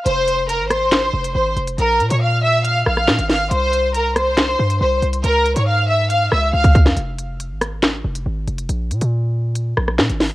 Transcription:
<<
  \new Staff \with { instrumentName = "Violin section" } { \time 4/4 \key f \minor \tempo 4 = 139 <c'' c'''>4 <bes' bes''>8 <c'' c'''>4. <c'' c'''>8 r8 | <bes' bes''>8. <des'' des'''>16 <f'' f'''>8 <e'' e'''>8 <f'' f'''>8 <f'' f'''>4 <f'' f'''>8 | <c'' c'''>4 <bes' bes''>8 <c'' c'''>4. <c'' c'''>8 r8 | <bes' bes''>8. <des'' des'''>16 <f'' f'''>8 <e'' e'''>8 <f'' f'''>8 <e'' e'''>8 <f'' f'''>8 r8 |
r1 | r1 | }
  \new Staff \with { instrumentName = "808-style bass" } { \clef bass \time 4/4 \key f \minor f,,4~ f,,16 aes,,4~ aes,,16 f,,8 aes,,8 f,,8 | bes,,8 bes,16 bes,4.~ bes,16 bes,,8 bes,16 aes,,8. | c,2~ c,8 g,8 c,8 c,8 | des,8. aes,4.~ aes,16 des,8 des,8. f,16 |
f,,4~ f,,16 aes,,4~ aes,,16 f,,8 aes,,8 f,,8 | bes,,8 bes,16 bes,4.~ bes,16 bes,,8 bes,16 aes,,8. | }
  \new DrumStaff \with { instrumentName = "Drums" } \drummode { \time 4/4 hh8 hh8 hh8 <hh ss>8 <hc hh sn>8. hh16 r8 hh16 hh16 | hh8 hh16 hh16 r4 hh8 ss16 ss16 <hc sn>16 hh16 <hho sn>8 | hh8 hh8 hh8 <hh ss>8 <hc hh sn>8. hh16 r8 hh16 hh16 | hh8 hh16 hh16 r4 hh8 ss8 r16 <hh bd>16 <hh bd>16 sn16 |
hh8 hh8 hh8 <hh ss>8 <hc hh sn>8. hh16 r8 hh16 hh16 | hh8 hh16 hh16 r4 hh8 ss16 ss16 <hc sn>16 hh16 <hho sn>8 | }
>>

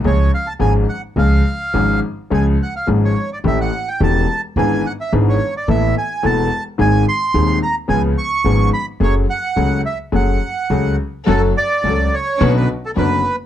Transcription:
<<
  \new Staff \with { instrumentName = "Bandoneon" } { \time 4/4 \key fis \minor \tempo 4 = 107 cis''8 eis''16 a''16 gis''8 fis''8 eis''4. r8 | gis''8 fis''16 eis''8 cis''8 d''16 e''16 fis''8 g''16 a''8. r16 | gis''8 fis''16 e''8 cis''8 d''16 e''8 gis''8 a''8. r16 | gis''8 bis''4 ais''8 gis''8 cis'''4 b''8 |
cis''8 fis''4 e''8 fis''4. r8 | a'8 d''4 cis''8. b'8 a'16 b'8. r16 | }
  \new Staff \with { instrumentName = "String section" } { \time 4/4 \key fis \minor r1 | r1 | r1 | r1 |
r1 | <cis' fis' a'>8 r8 <cis' fis' a'>8 r8 <cis' d' b'>8 r8 <cis' d' b'>8 r8 | }
  \new Staff \with { instrumentName = "Grand piano" } { \clef bass \time 4/4 \key fis \minor <cis, cis eis gis cis' gis'>8 r8 <gis,, gis, eis gis cis' gis'>8 r8 <cis, cis eis gis cis' gis'>8 r8 <gis,, gis, eis gis cis' gis'>8 r8 | <cis, cis eis gis cis' gis'>8 r8 <gis,, gis, eis gis cis' gis'>8 r8 <a,, a, e a cis' g'>8 r8 <e,, e, e a cis' g'>8 r8 | <gis,, gis, e b d' gis'>8 r8 <gis,, gis, e b d' gis'>8 r8 <a,, a, e a b a'>8 r8 <e,, e, e a b a'>8 r8 | <gis,, gis, dis gis bis gis'>8 r8 <dis,, dis, dis gis bis gis'>8 r8 <cis, cis eis b cis' gis'>8 r8 <gis,, gis, eis b cis' gis'>8 r8 |
<fis, fis a cis' gis'>8 r8 <cis, cis fis a cis' gis'>8 r8 <fis, fis a cis' gis'>8 r8 <cis, cis fis a cis' gis'>8 r8 | <fis, fis a cis' a'>8 r8 <cis, cis fis a cis' a'>8 r8 <b,, b, d b cis' fis'>8 r8 <fis,, fis, d b cis' fis'>8 r8 | }
  \new Staff \with { instrumentName = "Upright bass" } { \clef bass \time 4/4 \key fis \minor cis,8 r8 gis,,8 r8 cis,8 r8 gis,,8 r8 | cis,8 r8 gis,,8 r8 a,,8 r8 e,,8 r8 | gis,,8 r8 gis,,8 r8 a,,8 r8 e,,8 r8 | gis,,8 r8 dis,8 r8 cis,8 r8 gis,,8 r8 |
fis,,8 r8 cis,8 r8 fis,,8 r8 cis,8 r8 | fis,,8 r8 cis,8 r8 b,,8 r8 fis,,8 r8 | }
>>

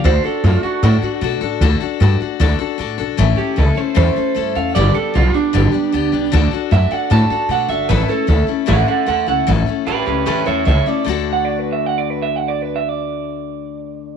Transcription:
<<
  \new Staff \with { instrumentName = "Clean electric guitar" } { \time 4/4 \key d \major \tempo 4 = 152 c''8 a'8 f'8 fis'2~ fis'8~ | fis'8 r2. r8 | r8 g'8 a'8 c''8 c''4. f''8 | d''8 a'8 f'8 d'2~ d'8~ |
d'8 r8 e''8 fis''8 a''4 fis''8 e''8 | b'8 a'4 r8 <a' fis''>8 <a' fis''>8 <a' fis''>8 fis''8 | r4 <g' b'>8 <g' b'>8 <g' b'>8 <cis'' e''>8 <cis'' e''>8 d''8 | \tuplet 3/2 { r4 fis''8 d''8 b'8 e''8 fis''8 d''8 b'8 e''8 fis''8 d''8 } |
\tuplet 3/2 { b'8 e''8 d''8~ } d''2. | }
  \new Staff \with { instrumentName = "Steel-string acoustic guitar" } { \time 4/4 \key d \major <d a d' fis' a'>8 <d' fis' a'>8 <a d' fis' a'>8 <d' fis' a'>8 <d a d' fis' a'>8 <d' fis' a'>8 <a d' fis' a'>8 <d' fis' a'>8 | <d a d' fis' a'>8 <d' fis' a'>8 <a d' fis' a'>8 <d' fis' a'>8 <d a d' fis' a'>8 <d' fis' a'>8 <a d' fis' a'>8 <d' fis' a'>8 | <a, e a cis' e' a'>8 <a cis' e' a'>8 <a cis' e' a'>8 <a cis' e' a'>8 <a, e a cis' e' a'>8 <a cis' e' a'>8 <a cis' e' a'>8 <a cis' e' a'>8 | <g, d g b d' g'>8 <g b d' g'>8 <g b d' g'>8 <g b d' g'>8 <g, d g b d' g'>8 <g b d' g'>8 <g b d' g'>8 <g b d' g'>8 |
<d a d' fis' a'>8 <d' fis' a'>8 <a d' fis' a'>8 <d' fis' a'>8 <d a d' fis' a'>8 <d' fis' a'>8 <a d' fis' a'>8 <d' fis' a'>8 | <a, e a cis' e' a'>8 <a cis' e' a'>8 <a cis' e' a'>8 <a cis' e' a'>8 <a, e a cis' e' a'>8 <a cis' e' a'>8 <a cis' e' a'>8 <a cis' e' a'>8 | <a, e a cis' e' a'>8 <a cis' e' a'>8 <a cis' e' a'>8 <a cis' e' a'>8 <a, e a cis' e' a'>8 <a cis' e' a'>8 <a cis' e' a'>8 <a cis' e' a'>8 | <d a d' fis' a'>1~ |
<d a d' fis' a'>1 | }
  \new Staff \with { instrumentName = "Upright bass" } { \clef bass \time 4/4 \key d \major d,8 r8 fis,8 r8 a,8 r8 b,8 a,8 | d,8 r8 g,8 r8 d,8 r8 a,8 b,,8 | a,,8 r8 cis,8 r8 e,8 r8 g,8 e,8 | g,,8 r8 b,,8 r8 g,,8 r8 d,8 b,,8 |
d,8 r8 fis,8 r8 a,8 r8 b,8 g,,8 | a,,8 r8 d,8 r8 a,,8 r8 e,8 cis,8 | a,,8 r8 a,,8 cis,8 e,8 e,8 cis,8 r8 | d,1~ |
d,1 | }
>>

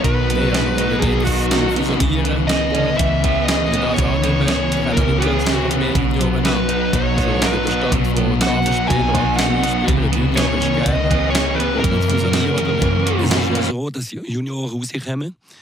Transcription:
<<
  \new Staff \with { instrumentName = "Lead electric guitar" } { \time 4/4 \key b \major \tempo 4 = 122 b'2 gis'8 fis'4 r8 | r4 dis''4 e''4 dis''4 | cis''2 ais'8 gis'4 r8 | r4 b'4 cis''4 b'4 |
r4 fis''4 gis''4 fis''4 | r4 cis''4 dis''4 cis''8 b'8 | ais'2. r4 | }
  \new Staff \with { instrumentName = "Clean electric guitar" } { \time 4/4 \key b \major <dis b>8 b8 fis'8 dis'8 dis8 b8 dis8 b8 | e8 b8 gis'8 cis'8 e8 b8 e8 b8 | e8 b8 gis'8 cis'8 e8 b8 e8 b8 | fis8 b8 fis'8 dis'8 fis8 b8 fis8 b8 |
fis8 b8 fis'8 dis'8 fis8 b8 fis8 b8 | e8 b8 gis'8 cis'8 e8 b8 e8 b8 | e8 ais8 fis'8 cis'8 e8 ais8 e8 ais8 | }
  \new Staff \with { instrumentName = "Distorted electric guitar" } { \time 4/4 \key b \major <b, b dis' fis'>8 fis8 b8 fis8 b8 dis'8 fis'8 dis'8 | cis8 e8 b8 e8 b8 cis'8 gis'8 cis'8 | cis8 e8 b8 e8 b8 cis'8 gis'8 cis'8 | b,8 fis8 b8 fis8 b8 dis'8 fis'8 dis'8 |
b,8 fis8 b8 fis8 b8 dis'8 fis'8 dis'8 | cis8 e8 b8 e8 b8 cis'8 gis'8 cis'8 | fis,8 cis8 ais8 e8 ais8 cis'8 fis'8 cis'8 | }
  \new Staff \with { instrumentName = "Overdriven electric guitar" } { \time 4/4 \key b \major <b, b dis' fis'>8 fis8 fis8 b8 dis'8 fis'8 dis'8 b8 | cis8 e8 e8 b8 cis'8 gis'8 cis'8 b8 | cis8 e8 e8 b8 cis'8 gis'8 cis'8 b8 | b,8 fis8 fis8 b8 dis'8 fis'8 dis'8 b8 |
b,8 fis8 fis8 b8 dis'8 fis'8 dis'8 b8 | cis8 e8 e8 b8 cis'8 gis'8 cis'8 b8 | fis,8 cis8 e8 ais8 cis'8 fis'8 cis'8 ais8 | }
  \new Staff \with { instrumentName = "Fingered electric bass" } { \clef bass \time 4/4 \key b \major b,,2 b,,2 | cis,2 cis,2 | cis,2 cis,2 | b,,2 b,,2 |
b,,2 b,,2 | cis,2 cis,2 | fis,2 fis,2 | }
  \new DrumStaff \with { instrumentName = "Drums" } \drummode { \time 4/4 <hh bd>8 hh8 <hh sn>8 hh8 <hh bd>8 <hh bd>8 <hh sn>8 hh16 sn16 | <hh bd>8 hh8 <hh sn>8 hh8 <hh bd>8 <hh bd>8 <hh sn>8 hh8 | <hh bd>8 hh8 <hh sn>8 hh8 <hh bd>8 hh8 <hh sn>8 hh8 | <hh bd>8 hh8 <hh sn>8 hh8 <hh bd>8 <hh bd>8 <hh sn>8 hh8 |
<hh bd>8 hh8 <hh sn>8 hh8 <hh bd>8 <hh bd>8 <hh sn>8 hh8 | <hh bd>8 hh8 <hh sn>8 hh8 <hh bd>8 <hh bd>8 <hh sn>8 hh8 | <hh bd>8 hh8 <hh sn>8 hh8 <hh bd>8 hh8 <hh sn>8 hh8 | }
>>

